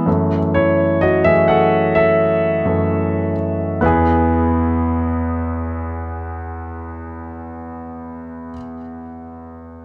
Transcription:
0.06 0.38 F#2 medium
0.06 0.38 E3 soft
0.06 0.38 A3 medium
0.54 0.99 E4 medium
0.54 1.03 C#5 medium
1.01 1.24 F#4 medium
1.01 1.25 D#5 medium
1.24 1.46 F#2 soft
1.24 1.46 E3 soft
1.24 1.46 A3 soft
1.24 1.31 G#4 medium
1.24 1.30 E5 medium
1.48 1.92 A4 medium
1.48 1.96 F#5 medium
1.95 3.33 A4 medium
1.95 3.32 E5 medium
2.65 3.79 F#2 soft
2.65 3.79 E3 soft
2.65 3.79 A3 medium
3.81 8.52 E2 medium
3.81 8.50 B3 medium
3.81 8.53 E4 medium
3.86 8.55 G#4 medium

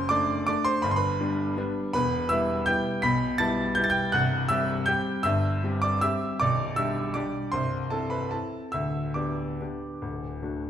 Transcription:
0.00 0.50 F#1 medium
0.00 0.50 F#2 medium
0.00 0.50 C5 medium
0.00 0.50 C6 loud
0.09 0.44 A3 medium
0.09 0.44 D4 medium
0.09 0.45 D5 loud
0.09 0.45 D6 loud
0.47 0.80 A3 medium
0.47 0.80 D4 medium
0.47 0.65 D5 medium
0.47 0.65 D6 loud
0.65 0.82 C5 medium
0.65 0.83 C6 loud
0.82 1.19 G1 medium
0.82 1.19 G2 medium
0.82 0.89 B5 loud
0.91 0.97 C6 loud
0.96 1.73 B4 medium
0.96 1.76 B5 loud
1.20 1.54 G3 medium
1.20 1.54 B3 medium
1.20 1.54 D4 medium
1.57 1.91 G3 medium
1.57 1.91 B3 medium
1.57 1.91 D4 medium
1.93 2.30 E1 medium
1.93 2.30 E2 medium
1.93 2.28 B4 loud
1.93 2.30 B5 loud
2.29 2.64 G3 medium
2.29 2.64 B3 medium
2.29 2.64 E4 medium
2.29 2.64 E5 medium
2.29 2.66 E6 loud
2.66 3.00 G3 medium
2.66 3.00 B3 medium
2.66 3.00 E4 medium
2.66 3.01 G5 loud
2.66 3.03 G6 loud
3.02 3.39 B1 medium
3.02 3.38 B2 medium
3.02 3.37 B5 loud
3.02 3.39 B6 loud
3.38 3.74 G3 medium
3.38 3.74 B3 medium
3.38 3.74 E4 medium
3.38 3.75 A5 loud
3.38 3.77 A6 loud
3.75 4.11 G3 medium
3.75 4.11 B3 medium
3.75 4.11 E4 medium
3.75 3.83 G6 loud
3.84 3.91 A6 loud
3.90 4.13 G5 loud
3.90 4.14 G6 loud
4.12 4.49 C1 medium
4.12 4.49 C2 medium
4.12 4.48 F#5 loud
4.12 4.50 F#6 loud
4.49 4.84 G3 medium
4.49 4.85 C4 medium
4.49 4.85 G4 medium
4.49 4.85 E5 loud
4.49 4.87 E6 loud
4.86 5.22 G3 medium
4.86 5.22 C4 medium
4.86 5.22 G4 medium
4.86 5.22 G5 medium
4.86 5.25 G6 loud
5.23 5.62 G1 medium
5.23 5.62 G2 medium
5.23 5.79 E5 loud
5.23 5.82 E6 loud
5.63 5.99 G3 medium
5.63 5.99 C4 medium
5.63 6.00 G4 medium
5.82 6.02 D5 medium
5.82 6.02 D6 loud
6.01 6.37 G3 medium
6.01 6.37 C4 medium
6.01 6.37 G4 medium
6.01 6.38 E5 medium
6.01 6.40 E6 loud
6.40 6.77 B0 medium
6.40 6.77 B1 medium
6.40 6.75 D5 medium
6.40 6.77 D6 loud
6.76 7.12 G3 medium
6.76 7.12 D4 medium
6.76 7.13 G4 medium
6.76 7.13 E5 medium
6.76 7.15 E6 loud
7.14 7.50 G3 medium
7.14 7.50 D4 medium
7.14 7.50 G4 medium
7.14 7.50 D5 medium
7.14 7.52 D6 loud
7.52 7.91 C1 medium
7.52 7.91 C2 medium
7.52 7.89 C5 medium
7.52 7.91 C6 loud
7.90 8.29 C4 medium
7.90 8.29 E4 soft
7.90 8.10 A4 medium
7.90 8.11 A5 medium
8.10 8.31 B4 medium
8.10 8.31 B5 medium
8.31 8.70 C4 soft
8.31 8.70 E4 soft
8.31 8.71 A4 medium
8.31 8.73 A5 medium
8.72 9.15 D1 medium
8.72 9.15 D2 medium
8.72 9.13 E5 medium
8.72 9.15 E6 loud
9.14 9.55 B3 soft
9.14 9.56 D4 soft
9.14 9.56 G4 soft
9.14 10.70 D5 soft
9.14 10.70 D6 medium
9.61 9.99 B3 soft
9.61 9.99 D4 soft
9.61 9.99 G4 soft
10.02 10.42 D1 medium
10.02 10.41 D2 medium
10.43 10.70 A3 soft
10.43 10.70 D4 soft
10.43 10.70 F#4 soft

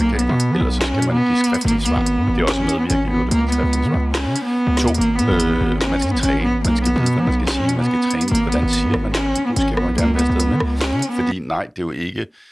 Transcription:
0.00 0.28 B1 loud
0.00 0.14 A#3 loud
0.19 0.78 B3 medium
0.19 closed hi-hat medium
0.29 0.52 B2 loud
0.40 closed hi-hat medium
0.50 0.60 F#3 loud
0.60 0.93 B1 loud
0.81 1.11 C#4 medium
0.81 snare loud
0.81 clap medium
0.81 closed hi-hat medium
0.92 1.21 B2 loud
1.02 closed hi-hat medium
1.13 1.62 B3 loud
1.44 closed hi-hat medium
1.54 closed hi-hat soft
1.61 1.87 G#1 loud
1.61 1.81 A#3 loud
1.61 closed hi-hat medium
1.68 closed hi-hat medium
1.85 1.95 D#2 loud
1.85 2.44 B3 medium
1.85 closed hi-hat medium
1.96 2.18 G#1 loud
2.06 closed hi-hat medium
2.17 2.27 G#2 loud
2.27 2.67 G#1 loud
2.48 2.78 C#4 medium
2.48 snare loud
2.48 clap medium
2.48 closed hi-hat medium
2.69 closed hi-hat medium
2.79 2.87 B3 medium
2.89 3.23 G#1 loud
2.89 3.05 C#4 medium
2.89 closed hi-hat medium
3.10 3.26 B3 medium
3.21 3.31 B1 medium
3.31 3.61 C#2 loud
3.31 3.48 A#3 loud
3.31 closed hi-hat medium
3.52 4.11 B3 medium
3.52 closed hi-hat medium
3.63 3.85 C#2 loud
3.73 closed hi-hat medium
3.83 3.93 E3 loud
3.94 4.27 C#2 loud
4.15 4.44 C#4 medium
4.15 snare loud
4.15 clap medium
4.15 closed hi-hat medium
4.25 4.35 C#3 loud
4.36 closed hi-hat medium
4.45 4.94 B3 medium
4.67 4.89 C#2 loud
4.77 snare medium
4.77 closed hi-hat medium
4.88 4.97 E2 medium
4.88 closed hi-hat medium
4.94 5.20 G#1 loud
4.94 5.14 A#3 loud
4.94 closed hi-hat medium
5.01 closed hi-hat medium
5.19 5.29 B2 loud
5.19 5.78 B3 medium
5.19 closed hi-hat medium
5.29 5.52 G#1 loud
5.40 closed hi-hat medium
5.50 5.60 A#1 loud
5.60 6.04 G#1 loud
5.81 6.11 C#4 medium
5.81 snare loud
5.81 clap medium
5.81 closed hi-hat medium
6.02 6.14 G#2 loud
6.02 closed hi-hat medium
6.13 6.23 G#1 loud
6.13 6.21 B3 medium
6.23 6.45 G#1 loud
6.23 6.39 C#4 medium
6.23 closed hi-hat medium
6.43 6.56 A#1 loud
6.43 6.60 B3 medium
6.54 6.64 G#1 medium
6.65 6.95 B1 loud
6.65 6.81 A#3 loud
6.65 closed hi-hat medium
6.85 7.44 B3 medium
6.85 closed hi-hat medium
6.96 7.18 B2 loud
7.06 closed hi-hat medium
7.17 7.27 F#3 loud
7.27 7.60 B1 loud
7.48 7.77 C#4 medium
7.48 snare loud
7.48 clap medium
7.48 closed hi-hat medium
7.58 7.88 B2 loud
7.69 closed hi-hat medium
7.80 8.28 B3 loud
8.10 closed hi-hat medium
8.21 closed hi-hat soft
8.28 8.54 G#1 loud
8.28 8.47 A#3 loud
8.28 closed hi-hat medium
8.35 closed hi-hat medium
8.52 8.62 D#2 loud
8.52 9.11 B3 medium
8.52 closed hi-hat medium
8.63 8.85 G#1 loud
8.73 closed hi-hat medium
8.83 8.93 G#2 loud
8.94 9.34 G#1 loud
8.94 cross-stick medium
9.15 9.44 C#4 medium
9.15 snare loud
9.15 clap medium
9.15 closed hi-hat medium
9.35 closed hi-hat medium
9.46 9.54 B3 medium
9.56 9.89 G#1 loud
9.56 9.72 C#4 medium
9.56 closed hi-hat medium
9.77 9.93 B3 medium
9.77 cross-stick medium
9.87 9.97 B1 loud
9.98 10.28 C#2 loud
9.98 10.14 A#3 loud
9.98 closed hi-hat medium
10.19 10.78 B3 medium
10.19 closed hi-hat medium
10.29 10.52 C#2 loud
10.40 closed hi-hat medium
10.50 10.60 E3 loud
10.60 10.93 C#2 loud
10.60 cross-stick medium
10.81 11.11 C#4 medium
10.81 snare loud
10.81 clap medium
10.81 closed hi-hat medium
10.92 11.02 C#3 loud
11.02 closed hi-hat medium
11.12 11.31 B3 medium

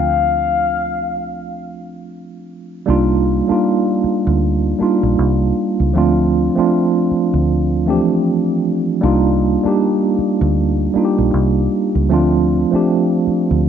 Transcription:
0.00 2.84 D2 medium
0.00 2.82 F3 medium
0.00 2.83 A3 soft
0.00 2.84 C4 soft
0.00 2.85 D4 soft
0.00 2.86 F4 medium
0.00 2.12 F5 loud
2.86 3.40 C2 medium
2.86 3.41 G3 loud
2.86 3.42 A#3 medium
2.86 3.42 D4 loud
2.86 3.43 D#4 medium
2.86 3.43 F4 loud
3.48 4.69 G3 medium
3.48 4.69 A#3 medium
3.48 4.70 D4 medium
3.48 4.70 D#4 medium
3.48 muted fingered electric bass stroke soft
3.52 4.71 F4 medium
4.04 muted fingered electric bass stroke soft
4.27 4.72 D2 medium
4.79 5.86 G3 medium
4.79 5.86 A#3 medium
4.79 5.87 D4 medium
4.79 5.87 D#4 medium
4.79 muted fingered electric bass stroke soft
4.83 5.88 F4 loud
5.03 5.16 A#1 medium
5.19 5.51 C2 medium
5.80 5.93 C#2 medium
5.94 6.48 D2 medium
5.94 6.49 F3 loud
5.94 6.50 A3 medium
5.94 6.50 C4 medium
5.94 6.51 D4 loud
5.98 6.51 F4 loud
6.55 7.76 F3 medium
6.55 7.77 A3 medium
6.55 7.77 C4 medium
6.55 7.78 D4 medium
6.55 7.78 F4 medium
6.55 muted fingered electric bass stroke soft
7.11 muted fingered electric bass stroke soft
7.34 7.99 D2 medium
7.86 7.94 E3 medium
7.86 8.94 A3 medium
7.86 8.94 C4 medium
7.86 8.95 D4 medium
7.90 8.96 F3 medium
7.90 8.95 G4 loud
9.01 9.56 C2 loud
9.01 9.57 G3 loud
9.01 9.57 A#3 medium
9.01 9.58 D4 medium
9.01 9.58 D#4 loud
9.05 9.59 F4 loud
9.63 10.84 G3 medium
9.63 10.85 A#3 medium
9.63 10.85 D4 medium
9.63 10.86 D#4 medium
9.63 muted fingered electric bass stroke soft
9.68 10.86 G4 loud
10.18 muted fingered electric bass stroke soft
10.41 10.87 D2 medium
10.94 12.01 G3 medium
10.94 12.02 A#3 medium
10.94 12.02 D4 medium
10.94 12.02 D#4 medium
10.94 muted fingered electric bass stroke soft
10.98 11.04 F4 medium
11.05 12.06 G4 medium
11.18 11.31 A#1 medium
11.34 11.66 C2 medium
11.95 12.08 C#2 medium
12.09 12.63 D2 medium
12.09 12.65 F3 loud
12.09 12.65 A3 loud
12.09 12.66 C4 loud
12.09 12.66 D4 medium
12.14 12.67 F4 loud
12.71 13.68 F3 medium
12.71 13.68 A3 medium
12.71 13.68 C4 medium
12.71 13.68 D4 medium
12.71 muted fingered electric bass stroke soft
12.76 13.68 G4 medium
13.27 muted fingered electric bass stroke soft
13.51 13.68 D2 medium

